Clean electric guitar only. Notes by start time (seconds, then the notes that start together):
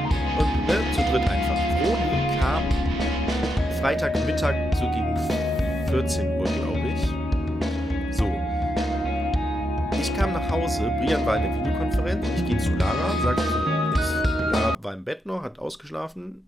Already playing: F4
0.12 C#4
0.69 C#4
0.98 B3
1.27 C#4
1.84 D#4
2.13 F4
2.42 C#4
3.00 C#4
3.29 B3
3.57 C#4
4.15 D#4
4.43 C#4
4.72 D#4
5.30 C#4
5.59 C#4
5.88 C#4
6.47 D#4
6.75 C#4
7.04 D#4
7.61 C#4
7.90 C#4
8.19 C#4
8.77 D#4
9.05 C#4
9.34 D#4
9.92 C#4
10.21 C#4
10.50 C#4
11.07 D#4
11.36 C#4
11.65 D#4
12.23 C#4
12.52 C#4
12.80 C#4
13.37 D#4
13.67 C#4
13.96 D#4
14.54 C#4